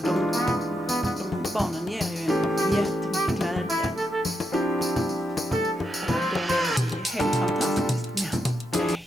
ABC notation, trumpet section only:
X:1
M:4/4
L:1/16
Q:"Swing 16ths" 1/4=107
K:F
V:1 name="Trumpet section"
z2 =B, z3 B, B, z8 | z2 G G z2 G z3 E z A A z2 | z6 z A z3 c z2 c2 | z16 |]